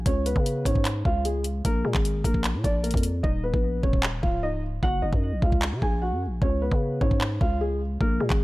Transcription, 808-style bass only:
0, 0, Header, 1, 2, 480
1, 0, Start_track
1, 0, Tempo, 397351
1, 71, Time_signature, 4, 2, 24, 8
1, 10191, End_track
2, 0, Start_track
2, 0, Title_t, "808-style bass"
2, 0, Program_c, 0, 38
2, 71, Note_on_c, 0, 37, 112
2, 417, Note_off_c, 0, 37, 0
2, 432, Note_on_c, 0, 49, 99
2, 777, Note_off_c, 0, 49, 0
2, 791, Note_on_c, 0, 44, 103
2, 1252, Note_off_c, 0, 44, 0
2, 1271, Note_on_c, 0, 37, 108
2, 1962, Note_off_c, 0, 37, 0
2, 1992, Note_on_c, 0, 34, 116
2, 2222, Note_off_c, 0, 34, 0
2, 2231, Note_on_c, 0, 46, 102
2, 2346, Note_off_c, 0, 46, 0
2, 2352, Note_on_c, 0, 32, 97
2, 2697, Note_off_c, 0, 32, 0
2, 2711, Note_on_c, 0, 34, 107
2, 3072, Note_on_c, 0, 46, 101
2, 3090, Note_off_c, 0, 34, 0
2, 3185, Note_off_c, 0, 46, 0
2, 3191, Note_on_c, 0, 34, 105
2, 3537, Note_off_c, 0, 34, 0
2, 3551, Note_on_c, 0, 41, 104
2, 3896, Note_off_c, 0, 41, 0
2, 3912, Note_on_c, 0, 27, 111
2, 4257, Note_off_c, 0, 27, 0
2, 4272, Note_on_c, 0, 34, 97
2, 4617, Note_off_c, 0, 34, 0
2, 4631, Note_on_c, 0, 27, 101
2, 5092, Note_off_c, 0, 27, 0
2, 5111, Note_on_c, 0, 25, 106
2, 5802, Note_off_c, 0, 25, 0
2, 5832, Note_on_c, 0, 30, 114
2, 6062, Note_off_c, 0, 30, 0
2, 6071, Note_on_c, 0, 30, 102
2, 6186, Note_off_c, 0, 30, 0
2, 6192, Note_on_c, 0, 42, 101
2, 6431, Note_on_c, 0, 34, 97
2, 6449, Note_off_c, 0, 42, 0
2, 6545, Note_off_c, 0, 34, 0
2, 6551, Note_on_c, 0, 37, 105
2, 6911, Note_on_c, 0, 49, 104
2, 6929, Note_off_c, 0, 37, 0
2, 7025, Note_off_c, 0, 49, 0
2, 7031, Note_on_c, 0, 34, 108
2, 7391, Note_on_c, 0, 42, 101
2, 7410, Note_off_c, 0, 34, 0
2, 7571, Note_on_c, 0, 34, 97
2, 7590, Note_off_c, 0, 42, 0
2, 7742, Note_off_c, 0, 34, 0
2, 7751, Note_on_c, 0, 37, 115
2, 8097, Note_off_c, 0, 37, 0
2, 8112, Note_on_c, 0, 49, 95
2, 8457, Note_off_c, 0, 49, 0
2, 8470, Note_on_c, 0, 44, 103
2, 8932, Note_off_c, 0, 44, 0
2, 8951, Note_on_c, 0, 37, 103
2, 9642, Note_off_c, 0, 37, 0
2, 9671, Note_on_c, 0, 34, 113
2, 9902, Note_off_c, 0, 34, 0
2, 9911, Note_on_c, 0, 46, 97
2, 10026, Note_off_c, 0, 46, 0
2, 10032, Note_on_c, 0, 32, 100
2, 10191, Note_off_c, 0, 32, 0
2, 10191, End_track
0, 0, End_of_file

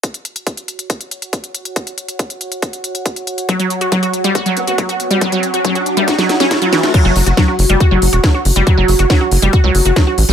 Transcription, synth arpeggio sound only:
0, 0, Header, 1, 2, 480
1, 0, Start_track
1, 0, Tempo, 431655
1, 39, Time_signature, 4, 2, 24, 8
1, 11485, End_track
2, 0, Start_track
2, 0, Title_t, "Synth arpeggio sound"
2, 0, Program_c, 0, 84
2, 3878, Note_on_c, 0, 54, 99
2, 3948, Note_off_c, 0, 54, 0
2, 3999, Note_on_c, 0, 54, 96
2, 4069, Note_off_c, 0, 54, 0
2, 4238, Note_on_c, 0, 66, 76
2, 4309, Note_off_c, 0, 66, 0
2, 4359, Note_on_c, 0, 54, 107
2, 4464, Note_off_c, 0, 54, 0
2, 4478, Note_on_c, 0, 66, 82
2, 4549, Note_off_c, 0, 66, 0
2, 4718, Note_on_c, 0, 55, 101
2, 4789, Note_off_c, 0, 55, 0
2, 4838, Note_on_c, 0, 66, 103
2, 4881, Note_off_c, 0, 66, 0
2, 4958, Note_on_c, 0, 54, 101
2, 5029, Note_off_c, 0, 54, 0
2, 5199, Note_on_c, 0, 66, 75
2, 5269, Note_off_c, 0, 66, 0
2, 5319, Note_on_c, 0, 54, 77
2, 5424, Note_off_c, 0, 54, 0
2, 5439, Note_on_c, 0, 66, 81
2, 5509, Note_off_c, 0, 66, 0
2, 5678, Note_on_c, 0, 55, 97
2, 5749, Note_off_c, 0, 55, 0
2, 5798, Note_on_c, 0, 54, 104
2, 5869, Note_off_c, 0, 54, 0
2, 5918, Note_on_c, 0, 54, 99
2, 5989, Note_off_c, 0, 54, 0
2, 6158, Note_on_c, 0, 66, 79
2, 6229, Note_off_c, 0, 66, 0
2, 6278, Note_on_c, 0, 54, 110
2, 6384, Note_off_c, 0, 54, 0
2, 6398, Note_on_c, 0, 66, 80
2, 6469, Note_off_c, 0, 66, 0
2, 6638, Note_on_c, 0, 55, 107
2, 6709, Note_off_c, 0, 55, 0
2, 6758, Note_on_c, 0, 66, 98
2, 6800, Note_off_c, 0, 66, 0
2, 6878, Note_on_c, 0, 54, 102
2, 6948, Note_off_c, 0, 54, 0
2, 7118, Note_on_c, 0, 61, 103
2, 7160, Note_off_c, 0, 61, 0
2, 7238, Note_on_c, 0, 66, 81
2, 7280, Note_off_c, 0, 66, 0
2, 7358, Note_on_c, 0, 54, 109
2, 7429, Note_off_c, 0, 54, 0
2, 7478, Note_on_c, 0, 52, 100
2, 7549, Note_off_c, 0, 52, 0
2, 7599, Note_on_c, 0, 57, 73
2, 7704, Note_off_c, 0, 57, 0
2, 7718, Note_on_c, 0, 54, 105
2, 7789, Note_off_c, 0, 54, 0
2, 7839, Note_on_c, 0, 54, 107
2, 7909, Note_off_c, 0, 54, 0
2, 8078, Note_on_c, 0, 66, 79
2, 8149, Note_off_c, 0, 66, 0
2, 8198, Note_on_c, 0, 54, 105
2, 8304, Note_off_c, 0, 54, 0
2, 8318, Note_on_c, 0, 66, 80
2, 8388, Note_off_c, 0, 66, 0
2, 8558, Note_on_c, 0, 55, 99
2, 8628, Note_off_c, 0, 55, 0
2, 8678, Note_on_c, 0, 66, 104
2, 8721, Note_off_c, 0, 66, 0
2, 8798, Note_on_c, 0, 54, 104
2, 8869, Note_off_c, 0, 54, 0
2, 9038, Note_on_c, 0, 66, 76
2, 9109, Note_off_c, 0, 66, 0
2, 9158, Note_on_c, 0, 54, 78
2, 9264, Note_off_c, 0, 54, 0
2, 9278, Note_on_c, 0, 66, 79
2, 9349, Note_off_c, 0, 66, 0
2, 9518, Note_on_c, 0, 55, 95
2, 9588, Note_off_c, 0, 55, 0
2, 9638, Note_on_c, 0, 54, 103
2, 9709, Note_off_c, 0, 54, 0
2, 9758, Note_on_c, 0, 54, 107
2, 9829, Note_off_c, 0, 54, 0
2, 9998, Note_on_c, 0, 66, 82
2, 10068, Note_off_c, 0, 66, 0
2, 10118, Note_on_c, 0, 54, 108
2, 10223, Note_off_c, 0, 54, 0
2, 10238, Note_on_c, 0, 66, 78
2, 10309, Note_off_c, 0, 66, 0
2, 10478, Note_on_c, 0, 55, 97
2, 10549, Note_off_c, 0, 55, 0
2, 10599, Note_on_c, 0, 66, 100
2, 10641, Note_off_c, 0, 66, 0
2, 10718, Note_on_c, 0, 54, 107
2, 10789, Note_off_c, 0, 54, 0
2, 10959, Note_on_c, 0, 66, 80
2, 11029, Note_off_c, 0, 66, 0
2, 11079, Note_on_c, 0, 54, 78
2, 11184, Note_off_c, 0, 54, 0
2, 11199, Note_on_c, 0, 66, 79
2, 11269, Note_off_c, 0, 66, 0
2, 11439, Note_on_c, 0, 55, 99
2, 11485, Note_off_c, 0, 55, 0
2, 11485, End_track
0, 0, End_of_file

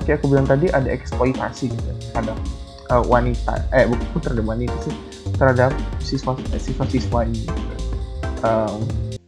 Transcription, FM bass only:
0, 0, Header, 1, 2, 480
1, 0, Start_track
1, 0, Tempo, 444444
1, 11, Time_signature, 4, 2, 24, 8
1, 9898, End_track
2, 0, Start_track
2, 0, Title_t, "FM bass"
2, 0, Program_c, 0, 39
2, 11, Note_on_c, 0, 34, 94
2, 351, Note_off_c, 0, 34, 0
2, 401, Note_on_c, 0, 34, 92
2, 701, Note_off_c, 0, 34, 0
2, 732, Note_on_c, 0, 34, 98
2, 1121, Note_on_c, 0, 39, 99
2, 1137, Note_off_c, 0, 34, 0
2, 1192, Note_off_c, 0, 39, 0
2, 1841, Note_on_c, 0, 46, 93
2, 2271, Note_off_c, 0, 46, 0
2, 2321, Note_on_c, 0, 34, 96
2, 2621, Note_off_c, 0, 34, 0
2, 2649, Note_on_c, 0, 34, 98
2, 2769, Note_off_c, 0, 34, 0
2, 3130, Note_on_c, 0, 32, 96
2, 3820, Note_off_c, 0, 32, 0
2, 3850, Note_on_c, 0, 31, 98
2, 4190, Note_off_c, 0, 31, 0
2, 4240, Note_on_c, 0, 31, 95
2, 4540, Note_off_c, 0, 31, 0
2, 4570, Note_on_c, 0, 31, 94
2, 4960, Note_on_c, 0, 36, 103
2, 4977, Note_off_c, 0, 31, 0
2, 5032, Note_off_c, 0, 36, 0
2, 5681, Note_on_c, 0, 43, 89
2, 6111, Note_off_c, 0, 43, 0
2, 6162, Note_on_c, 0, 31, 94
2, 6461, Note_off_c, 0, 31, 0
2, 6492, Note_on_c, 0, 31, 96
2, 6610, Note_off_c, 0, 31, 0
2, 6971, Note_on_c, 0, 29, 98
2, 7355, Note_off_c, 0, 29, 0
2, 7361, Note_on_c, 0, 43, 83
2, 7450, Note_on_c, 0, 38, 104
2, 7466, Note_off_c, 0, 43, 0
2, 7569, Note_off_c, 0, 38, 0
2, 7599, Note_on_c, 0, 43, 105
2, 7671, Note_off_c, 0, 43, 0
2, 7690, Note_on_c, 0, 33, 99
2, 8031, Note_off_c, 0, 33, 0
2, 8081, Note_on_c, 0, 33, 92
2, 8381, Note_off_c, 0, 33, 0
2, 8410, Note_on_c, 0, 33, 98
2, 8800, Note_on_c, 0, 38, 104
2, 8817, Note_off_c, 0, 33, 0
2, 8872, Note_off_c, 0, 38, 0
2, 9520, Note_on_c, 0, 45, 87
2, 9898, Note_off_c, 0, 45, 0
2, 9898, End_track
0, 0, End_of_file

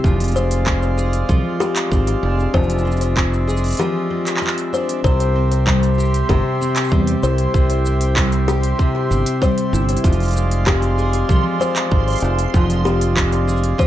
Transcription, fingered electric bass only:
0, 0, Header, 1, 2, 480
1, 0, Start_track
1, 0, Key_signature, 0, "major"
1, 0, Tempo, 625000
1, 32, Time_signature, 4, 2, 24, 8
1, 10646, End_track
2, 0, Start_track
2, 0, Title_t, "Fingered electric bass"
2, 0, Program_c, 0, 33
2, 32, Note_on_c, 0, 29, 92
2, 940, Note_off_c, 0, 29, 0
2, 993, Note_on_c, 0, 36, 81
2, 1080, Note_off_c, 0, 36, 0
2, 1471, Note_on_c, 0, 32, 85
2, 1647, Note_off_c, 0, 32, 0
2, 1711, Note_on_c, 0, 29, 103
2, 1887, Note_off_c, 0, 29, 0
2, 1952, Note_on_c, 0, 29, 95
2, 2861, Note_off_c, 0, 29, 0
2, 3872, Note_on_c, 0, 36, 99
2, 4780, Note_off_c, 0, 36, 0
2, 4832, Note_on_c, 0, 31, 84
2, 4920, Note_off_c, 0, 31, 0
2, 5312, Note_on_c, 0, 40, 77
2, 5488, Note_off_c, 0, 40, 0
2, 5553, Note_on_c, 0, 36, 94
2, 5728, Note_off_c, 0, 36, 0
2, 5792, Note_on_c, 0, 36, 93
2, 6700, Note_off_c, 0, 36, 0
2, 6994, Note_on_c, 0, 31, 81
2, 7081, Note_off_c, 0, 31, 0
2, 7472, Note_on_c, 0, 31, 105
2, 7647, Note_off_c, 0, 31, 0
2, 7712, Note_on_c, 0, 29, 92
2, 8621, Note_off_c, 0, 29, 0
2, 8672, Note_on_c, 0, 36, 81
2, 8760, Note_off_c, 0, 36, 0
2, 9151, Note_on_c, 0, 32, 81
2, 9327, Note_off_c, 0, 32, 0
2, 9387, Note_on_c, 0, 29, 108
2, 9565, Note_off_c, 0, 29, 0
2, 9631, Note_on_c, 0, 29, 99
2, 10540, Note_off_c, 0, 29, 0
2, 10646, End_track
0, 0, End_of_file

